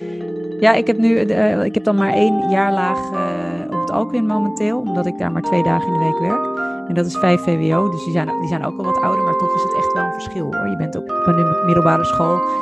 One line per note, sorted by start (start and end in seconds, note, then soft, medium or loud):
0.00 0.09 F3 medium
0.00 0.13 G#3 soft
0.00 0.19 G#4 medium
0.05 0.13 F4 soft
0.09 0.17 F3 soft
0.09 0.17 G#3 soft
0.13 0.17 F4 soft
0.21 0.31 F3 medium
0.21 0.29 G3 soft
0.21 0.29 D#4 soft
0.21 0.28 A4 medium
0.28 0.40 F3 soft
0.28 0.36 G3 soft
0.28 0.36 D#4 soft
0.28 0.36 A4 medium
0.36 0.46 G3 soft
0.36 0.44 D#4 soft
0.36 0.44 A4 medium
0.40 0.51 F3 soft
0.40 0.51 D#4 soft
0.40 0.52 A4 medium
0.46 0.56 G3 soft
0.51 0.60 F3 soft
0.51 0.59 D#4 soft
0.51 0.59 A4 medium
0.56 0.64 G3 soft
0.56 0.67 D#4 soft
0.56 0.66 A4 medium
0.60 0.70 F3 soft
0.64 0.73 G3 soft
0.64 0.75 D#4 soft
0.64 0.73 A4 medium
0.70 0.79 F3 soft
0.70 0.82 G3 soft
0.70 0.80 A4 medium
0.75 0.88 F3 soft
0.75 0.83 D#4 soft
0.80 0.91 G3 soft
0.80 0.91 D#4 soft
0.80 0.88 A4 medium
0.88 0.97 F3 soft
0.88 1.01 G3 soft
0.88 1.00 D#4 soft
0.88 0.95 A4 medium
0.95 1.06 F3 soft
0.95 1.03 A4 medium
1.00 1.09 G3 soft
1.00 1.09 D#4 soft
1.00 1.10 A4 medium
1.06 1.15 F3 soft
1.06 1.18 G3 soft
1.06 1.17 D#4 soft
1.10 1.18 A4 medium
1.15 1.24 F3 soft
1.15 1.27 G3 soft
1.15 1.26 D#4 soft
1.15 1.26 A4 medium
1.24 1.34 F3 soft
1.24 1.36 G3 soft
1.24 1.33 D#4 soft
1.24 1.35 A4 medium
1.33 1.43 F3 soft
1.33 1.45 G3 soft
1.33 1.41 D#4 soft
1.41 1.52 F3 soft
1.41 1.53 G3 soft
1.41 1.48 D#4 soft
1.48 1.62 F3 soft
1.48 1.56 D#4 soft
1.53 1.62 G3 soft
1.53 1.64 D#4 soft
1.62 1.70 F3 soft
1.62 1.71 G3 soft
1.62 1.72 D#4 soft
1.70 1.81 F3 soft
1.70 1.80 G3 soft
1.70 1.80 D#4 soft
1.80 1.90 F3 soft
1.80 1.89 G3 soft
1.80 1.89 D#4 soft
1.89 1.94 F3 soft
1.89 1.94 G3 soft
1.89 1.94 D#4 soft
1.98 3.68 C3 medium
1.98 2.05 G4 medium
1.98 2.05 G5 medium
2.05 2.12 G4 medium
2.05 2.12 G5 medium
2.12 2.36 D#4 medium
2.12 2.19 G4 medium
2.12 2.19 G5 medium
2.19 2.27 G4 medium
2.19 2.26 G5 medium
2.26 2.51 C4 soft
2.26 2.35 G4 medium
2.26 2.34 G5 medium
2.34 2.43 G4 medium
2.34 2.41 G5 medium
2.41 2.65 G3 medium
2.41 2.51 G4 medium
2.41 2.48 G5 medium
2.48 2.58 G4 medium
2.48 2.56 G5 medium
2.56 2.71 F3 soft
2.56 2.66 G4 medium
2.56 2.62 G5 medium
2.62 2.73 G4 medium
2.62 2.69 G5 medium
2.69 2.94 G3 soft
2.69 2.81 G4 medium
2.69 2.76 G5 medium
2.76 2.82 G5 medium
2.85 3.08 C4 medium
2.85 3.13 C5 medium
2.85 3.13 C6 medium
3.00 3.23 G3 medium
3.14 3.37 C4 medium
3.14 3.69 D5 medium
3.14 3.70 D6 medium
3.29 3.52 D#4 medium
3.44 3.58 D4 soft
3.58 3.72 D#4 medium
3.72 5.40 F3 medium
3.72 4.26 C5 medium
3.72 4.28 C6 medium
3.87 4.10 D4 soft
4.01 4.24 A3 soft
4.15 4.38 D4 medium
4.30 4.44 C4 soft
4.30 4.84 A4 medium
4.30 4.84 A5 medium
4.44 4.67 A3 soft
4.58 4.81 D4 soft
4.72 4.95 A3 medium
4.86 5.09 D4 medium
4.86 5.40 G4 medium
4.86 5.41 G5 medium
5.01 5.24 A3 medium
5.15 5.30 G3 soft
5.30 5.44 D4 medium
5.44 7.10 D#3 medium
5.44 5.52 A#4 medium
5.44 5.50 A#5 medium
5.50 5.60 A#4 soft
5.50 5.57 A#5 medium
5.57 5.81 C4 soft
5.57 5.67 A#4 medium
5.57 5.64 A#5 medium
5.64 5.74 A#4 soft
5.64 5.71 A#5 medium
5.71 5.95 G3 medium
5.71 5.83 A#4 medium
5.71 5.78 A#5 medium
5.78 5.85 A#5 medium
5.83 5.91 A#4 soft
5.83 5.92 A#5 medium
5.87 6.10 G4 medium
5.87 5.99 A#4 medium
5.92 5.98 A#5 medium
5.98 6.15 F4 soft
5.98 6.06 A#4 medium
5.98 6.05 A#5 medium
6.05 6.14 A#4 medium
6.05 6.12 A#5 medium
6.12 6.38 G4 medium
6.12 6.21 A#4 soft
6.12 6.18 A#5 medium
6.18 6.25 A#4 medium
6.18 6.26 A#5 medium
6.30 6.52 C4 medium
6.30 6.57 D#5 medium
6.30 6.57 D#6 medium
6.43 6.66 G4 medium
6.57 6.80 C4 medium
6.57 7.11 F5 medium
6.57 7.12 F6 medium
6.72 6.94 G3 medium
6.87 7.00 F3 soft
7.00 7.14 C4 medium
7.14 8.80 A#2 medium
7.14 7.67 D#5 medium
7.14 7.69 D#6 medium
7.29 7.51 C4 medium
7.43 7.65 G#3 medium
7.57 7.79 G#4 medium
7.72 7.85 G4 medium
7.72 8.24 C5 medium
7.72 8.25 C6 medium
7.86 8.08 G#4 medium
8.00 8.22 C4 medium
8.14 8.36 G#4 medium
8.27 8.50 C4 medium
8.27 8.80 A#4 medium
8.27 8.81 A#5 medium
8.41 8.64 G#3 medium
8.55 8.69 G3 soft
8.70 8.84 C4 medium
8.84 10.49 F2 medium
8.84 8.92 C5 medium
8.84 8.90 C6 medium
8.90 9.00 C5 medium
8.90 8.96 C6 medium
8.96 9.21 A3 medium
8.96 9.06 C5 medium
8.96 9.02 C6 medium
9.02 9.13 C5 medium
9.02 9.08 C6 medium
9.08 9.14 C6 medium
9.13 9.35 A4 medium
9.13 9.20 C5 medium
9.13 9.21 C6 medium
9.20 9.27 C5 medium
9.20 9.28 C6 medium
9.27 9.49 G4 medium
9.27 9.35 C5 medium
9.27 9.33 C6 medium
9.33 9.43 C5 medium
9.33 9.39 C6 medium
9.39 9.54 F4 soft
9.39 9.50 C5 medium
9.39 9.45 C6 medium
9.45 9.51 C6 medium
9.50 9.58 C5 medium
9.50 9.57 C6 medium
9.54 9.76 G4 medium
9.54 9.67 C5 medium
9.54 9.63 C6 medium
9.63 9.74 C5 medium
9.63 9.69 C6 medium
9.69 9.90 A4 medium
9.69 9.74 C6 medium
9.74 9.82 C5 medium
9.74 9.81 C6 medium
9.81 10.04 G4 medium
9.81 9.92 C5 medium
9.81 9.87 C6 medium
9.87 9.92 C6 medium
9.96 10.18 A4 medium
9.96 10.49 G5 medium
9.96 10.50 G6 medium
10.11 10.33 A3 medium
10.25 10.38 G3 soft
10.39 10.53 A3 medium
10.53 12.19 G#2 medium
10.53 11.06 F5 medium
10.53 11.07 F6 medium
10.67 10.89 C4 medium
10.81 11.04 C5 medium
10.95 11.18 G4 medium
11.09 11.24 F4 soft
11.09 11.16 D#5 medium
11.09 11.15 D#6 medium
11.15 11.24 D#5 medium
11.15 11.22 D#6 medium
11.22 11.47 G4 medium
11.22 11.33 D#5 medium
11.22 11.27 D#6 medium
11.27 11.34 D#6 medium
11.33 11.40 D#5 medium
11.33 11.39 D#6 medium
11.38 11.61 C5 medium
11.38 11.47 D#5 medium
11.38 11.46 D#6 medium
11.46 11.54 D#5 medium
11.46 11.52 D#6 medium
11.52 11.75 G4 medium
11.52 11.61 D#5 medium
11.52 11.58 D#6 medium
11.58 11.68 D#5 medium
11.58 11.64 D#6 medium
11.64 11.89 C5 medium
11.64 11.75 D#5 medium
11.64 11.70 D#6 medium
11.70 11.76 D#6 medium
11.75 11.82 D#5 medium
11.75 11.82 D#6 medium
11.81 12.03 C4 soft
11.81 11.90 D#5 medium
11.81 11.88 D#6 medium
11.88 11.96 D#5 medium
11.88 11.94 D#6 medium
11.94 12.09 A#3 soft
11.94 12.03 D#5 medium
11.94 12.00 D#6 medium
12.00 12.10 D#5 medium
12.00 12.06 D#6 medium
12.06 12.23 C4 soft
12.06 12.16 D#5 medium
12.06 12.13 D#6 medium
12.13 12.19 D#5 medium
12.13 12.19 D#6 medium
12.24 12.61 F2 medium
12.24 12.30 C5 medium
12.24 12.30 C6 medium
12.30 12.36 C5 medium
12.30 12.36 C6 medium
12.36 12.60 D#4 soft
12.36 12.43 C5 medium
12.36 12.43 C6 medium
12.43 12.50 C5 medium
12.43 12.49 C6 medium
12.49 12.61 G3 soft
12.49 12.57 C5 medium
12.49 12.56 C6 medium
12.56 12.61 C5 medium
12.56 12.61 C6 medium